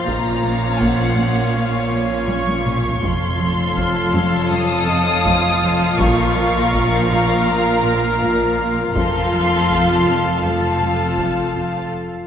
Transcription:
Already playing: viola section F3, violin section F4 F5 F6 A6, vibraphone D#5 D#6
0.06 double bass section A#1, cello section A#2, viola section C#4, synth texture C#5, violin section A#5, taiko
0.43 cello section A#3
0.80 cello section A#3, violin section F#5, taiko
1.17 cello section A#2
1.43 violin section G#6
1.54 cello section A#2, violin section F5
1.92 cello section A#2
2.28 cello section A#2, violin section C#6, taiko high
2.47 taiko high
2.66 cello section A#2, taiko mid
2.84 taiko low
3.02 double bass section F1, cello section F2, viola section F3 F4, synth texture F4 A4 F5, violin section A4 C#5 F5 C6 C7, taiko
3.40 cello section F3
3.77 cello section F3, vibraphone F6, taiko
4.14 cello section F2
4.51 cello section F2, violin section D#6
4.88 cello section F2, vibraphone D#5 D#6
5.25 cello section F2, taiko
5.62 cello section F2
5.99 double bass section A#1, cello section A#2, violin section A#4 C#6, synth texture A#4, taiko
6.36 cello section A#3
6.62 violin section D5
6.74 cello section A#3, taiko
7.10 cello section A#2
7.47 cello section A#2, violin section A#5
7.84 cello section A#2, vibraphone F6
8.21 cello section A#2, taiko
8.59 cello section A#2
8.95 double bass section F1, cello section F2, viola section F3 F4, synth texture F4 A4 F5, violin section A4 F5 C6, taiko
9.32 cello section F3
9.69 cello section F3, taiko
10.07 cello section F2
10.43 cello section F2, viola section F3 F4, violin section A4 F5 A5
10.81 cello section F2
11.17 cello section F2, taiko
11.55 cello section F2

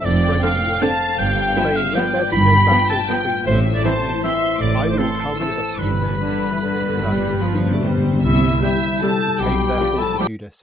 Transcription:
Already playing: harp A3 C4 D4 A4 C5 D5
0.04 double bass section F1, harp F2, cello section F2, violin section D5 G5, oboe D5
0.23 harp C4
0.42 viola section D3 C4, harp D4, oboe F5, violin section F5
0.62 harp A4
0.81 viola section D3 C4, harp C5, violin section F5 A5, oboe A5
1.00 harp A4
1.18 double bass section G1, cello section G2, harp G2, oboe G5, violin section G5
1.36 harp B3
1.56 viola section F3 B3, harp D4, violin section E5
1.76 harp F4, oboe F5, violin section F5
1.95 viola section F3 B3, harp B4, violin section D5 G5, oboe G5
2.14 harp F4
2.31 double bass section G1, cello section G2, harp G2, violin section G5 B5, oboe B5
2.50 harp B3
2.70 viola section F3 B3, harp D4
2.90 harp F4, oboe A5, violin section A5
3.09 viola section F3 B3, harp B4, oboe G5, violin section G5
3.28 harp F4
3.46 double bass section A1, harp A2, cello section A2, violin section C5 E5, oboe C5
3.65 harp C4
3.75 oboe D5, violin section D5
3.84 harp E3, viola section E3 C4, oboe C5, violin section C5 A5
4.04 harp E4
4.23 viola section E3 C4, harp C5, oboe E5, violin section E5 C6
4.42 harp E4
4.60 double bass section A1, cello section A2, harp A2, violin section D5 D6, oboe D5
4.79 harp C4
4.89 violin section C5, oboe C5
4.98 harp E3, viola section E3 C4, oboe A4, violin section A4 C6
5.20 harp E4
5.38 viola section E3 C4, oboe A4, violin section A4 E6, harp C5
5.59 harp E4
5.78 double bass section G1, cello section G2, timpani G2, harp G2, oboe B4, violin section B4 B5
5.98 timpani G2, harp G3
6.09 timpani G2
6.17 timpani G2, viola section D3, harp D4
6.34 timpani G2
6.41 timpani G2, harp G4
6.52 viola section E3
6.58 timpani G2, harp D4
6.62 viola section D3
6.66 timpani G2
6.73 timpani G2
6.81 timpani G2, harp G4
6.89 timpani G2
6.97 timpani G2, harp G2
7.01 double bass section G1, cello section G2, timpani G2, viola section G3
7.11 timpani G2
7.18 timpani G2, harp G3
7.26 timpani G2
7.34 timpani G2
7.41 timpani G2, viola section F3, harp D4
7.50 timpani G2
7.58 timpani G2, violin section D5
7.62 clarinet D4, harp G4
7.67 timpani G2
7.74 timpani G2, viola section A3
7.82 timpani G2, viola section G3, clarinet C4, harp D4, violin section C5
7.90 timpani G2
7.97 timpani G2
8.04 timpani G2, harp G4
8.13 timpani G2
8.22 double bass section C2, timpani C3, cello section C3, harp C3, clarinet E4, violin section E5, flute section E6
8.42 harp G3
8.62 viola section G3, french horn section G3 G4, harp C4, violin section C4 E4 E5, clarinet E4, flute section G6
8.82 harp E4
9.02 harp G3, viola section G3, french horn section G3 G4, violin section C4 E4 A5, clarinet A4
9.21 harp G4
9.40 double bass section B1, cello section B2, harp B2, clarinet G4, violin section G5, flute section B5
9.59 harp G3
9.78 viola section F3 G3, harp F3, french horn section G3 F4, violin section G3 D4
9.99 harp F4, clarinet A4, violin section A5
10.19 viola section F3 G3, violin section G3 D4 G5, harp G3, french horn section G3 F4, clarinet G4, flute section D6

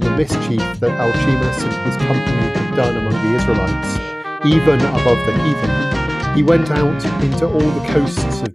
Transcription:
0.02 upright bass A#1, clean electric guitar F3 G#3 C#4 F4, trumpet F4, kick, closed hi-hat, shekere
0.06 trombone C#3
0.17 kick
0.30 upright bass A#2, clean electric guitar D#3 G#3 C#4 F4, trombone D#3, trumpet G#4, snare, closed hi-hat, high conga, claves, shekere
0.46 high conga, shekere
0.58 upright bass A#1, clean electric guitar F3, trombone F3, trumpet A#4, closed hi-hat, shekere
0.73 upright bass G#1, closed hi-hat
0.86 clean electric guitar F3 G#3 C#4 F4, trombone G3, trumpet C5, muted upright bass stroke, closed hi-hat, high conga, low conga, claves, shekere
1.01 upright bass A#1, closed hi-hat
1.14 upright bass C2, clean electric guitar D#3 A#3 C4 G4, kick, closed hi-hat, claves, shekere
1.29 clean electric guitar C#3, kick, closed hi-hat, shekere
1.42 clean electric guitar A#3 C4 G4, kick, snare, closed hi-hat, high conga, shekere
1.57 upright bass G2, clean electric guitar D#3 A#3 C4 G4, trombone F3, trumpet A#4, snare, closed hi-hat, shekere
1.70 closed hi-hat, claves, shekere
1.85 clean electric guitar C3 A#3 G4, closed hi-hat, high conga
1.98 upright bass C3, trombone C#3, clean electric guitar D#3 A#3 C4 G4, trumpet G#4, closed hi-hat, low conga, shekere
2.13 clean electric guitar D#3, closed hi-hat, high conga, claves, shekere
2.26 upright bass A#1, clean electric guitar C#3 F3 G#3 C#4 F4, kick, closed hi-hat, shekere
2.42 kick, snare
2.54 upright bass A#2, clean electric guitar D#3 F3 G#3 C#4 F4, snare, closed hi-hat, high conga, claves, shekere
2.71 trombone D#3, trumpet G#4, high conga, low conga, shekere
2.83 upright bass A#1, clean electric guitar F3, closed hi-hat, shekere
2.99 upright bass G#1
3.10 clean electric guitar D#3 F3 F4, trombone D#3, trumpet A#4, muted upright bass stroke, muted clean electric guitar stroke, open hi-hat, high conga, low conga, claves, shekere
3.26 upright bass A#1, closed hi-hat
3.38 upright bass C2, clean electric guitar D#3 G3 C4 G4, muted clean electric guitar stroke, kick, closed hi-hat, high conga, claves, shekere
3.53 clean electric guitar F3, kick, shekere
3.67 clean electric guitar D#3 A#3 C4 G4, closed hi-hat, high conga, shekere
3.82 upright bass G2, clean electric guitar G3 A#3 C4 G4, closed hi-hat, shekere
3.96 kick, crash
4.24 trombone D#3, trumpet G4
4.39 trombone D#3, trumpet G4
4.49 upright bass A#1, trombone C#3, clean electric guitar F3 G#3 C#4 F4, kick, ride bell, shekere
4.53 trumpet G#4
4.65 clean electric guitar C#4 F4
4.78 clean electric guitar D#3 G#3 C#4 F4, trombone F3, snare, ride bell, high conga, claves, shekere
4.82 trumpet A#4
4.94 upright bass C#2, trombone G#3, trumpet C#5, kick, snare, low conga, shekere
5.08 clean electric guitar F3, ride bell, shekere
5.23 upright bass A#2
5.34 clean electric guitar F3 G#3 C#4 F4, kick, open hi-hat, high conga, low conga, claves, shekere
5.38 trombone G#3, trumpet C#5
5.51 upright bass C#2, ride bell
5.63 upright bass C2, clean electric guitar D#3 A#3 C4 G4, ride bell, claves, shekere
5.67 trombone G3, trumpet C5
5.79 clean electric guitar C#3, muted upright bass stroke, shekere
5.91 upright bass C2, clean electric guitar D#3 A#3 C4 G4, trombone F3, trumpet A#4, kick, snare, ride bell, high conga, shekere
6.07 clean electric guitar D#3 A#3 C4 G4, trumpet A#4, snare, shekere
6.14 trombone F3
6.20 upright bass C2, trumpet G4, ride bell, claves, shekere
6.25 trombone D#3
6.34 clean electric guitar C3, high conga
6.46 upright bass C2, clean electric guitar D#3 A#3 C4, muted clean electric guitar stroke, ride bell, low conga
6.50 trombone C3, trumpet F4, shekere
6.62 clean electric guitar D#3, muted upright bass stroke, claves, shekere
6.66 trombone C#3, trumpet F4
6.75 upright bass A#1, clean electric guitar C#3 F3 G#3 C#4 F4, kick, ride bell, shekere
6.92 clean electric guitar G#3 C#4 F4
7.04 clean electric guitar D#3 F3 G#3 C#4 F4, snare, ride bell, high conga, claves, shekere
7.18 upright bass C#2, kick, snare, high conga, low conga, shekere
7.31 clean electric guitar F3, bass trombone A#3, ride bell, shekere
7.49 upright bass A#2, bass trombone G#3
7.59 clean electric guitar D#3 F3 G#3 C#4 F4, bass trombone A#3, kick, snare, open hi-hat, high conga, low conga, claves, shekere
7.77 upright bass C#2
7.88 upright bass C2, clean electric guitar D#3 G3 A#3 C4 G4, bass trombone C4, ride bell, claves, shekere
8.04 clean electric guitar F3, muted upright bass stroke, shekere
8.16 upright bass C2, clean electric guitar D#3 A#3 C4 G4, bass trombone G3, kick, snare, ride bell, high conga, shekere
8.32 clean electric guitar G3 G4, shekere

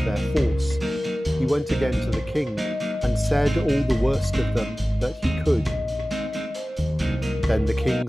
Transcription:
Already playing: fretless electric bass C2, vibraphone C5
0.16 clean electric guitar F#3 A#3 D#4, vibraphone A#4, closed hi-hat
0.36 fretless electric bass C#2, kick, cross-stick, closed hi-hat
0.60 closed hi-hat
0.80 clean electric guitar F#3 A#3 D#4, vibraphone A#4, open hi-hat
1.04 clean electric guitar F#3 A#3 D#4, closed hi-hat
1.25 fretless electric bass D#2, closed hi-hat
1.48 closed hi-hat
1.69 fretless electric bass C2, clean electric guitar F#3 A#3 D#4, vibraphone C5, closed hi-hat
1.92 fretless electric bass A#1, clean electric guitar F#3 A#3 D#4, closed hi-hat
2.12 kick, cross-stick, closed hi-hat
2.35 closed hi-hat
2.57 clean electric guitar F#3 A#3 D#4, vibraphone D#5, closed hi-hat
2.80 clean electric guitar F#3 A#3 D#4, closed hi-hat
3.01 fretless electric bass G#1, closed hi-hat
3.24 closed hi-hat
3.46 clean electric guitar G#3 C4 D#4, closed hi-hat
3.68 fretless electric bass A#1, clean electric guitar G#3 C4 D#4, closed hi-hat
3.90 fretless electric bass G#1, kick, cross-stick, closed hi-hat
4.13 fretless electric bass F#1, closed hi-hat
4.33 fretless electric bass G#1, clean electric guitar G#3 C4 D#4, cross-stick, closed hi-hat
4.57 clean electric guitar G#3 C4 D#4, closed hi-hat
4.77 fretless electric bass G#1, closed hi-hat
5.01 closed hi-hat
5.22 fretless electric bass D#2, clean electric guitar G#3 C4 D#4, closed hi-hat
5.46 fretless electric bass D#2, closed hi-hat
5.65 fretless electric bass A#1, vibraphone D#5, kick, cross-stick, closed hi-hat
5.88 closed hi-hat
6.11 clean electric guitar G#3 C4 D#4, closed hi-hat
6.33 clean electric guitar G#3 C4 D#4, closed hi-hat
6.54 vibraphone C5, closed hi-hat
6.76 fretless electric bass D#2, closed hi-hat
6.99 fretless electric bass C2, clean electric guitar F#3 A#3 D#4, closed hi-hat
7.22 clean electric guitar F#3 A#3 D#4, vibraphone A#4, closed hi-hat
7.43 fretless electric bass C#2, kick, cross-stick, closed hi-hat
7.67 closed hi-hat
7.81 vibraphone F5
7.87 clean electric guitar F#3 A#3 D#4, vibraphone D#5, closed hi-hat

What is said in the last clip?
their force, he went again to the king, and said all the worst of them that he could. Then the king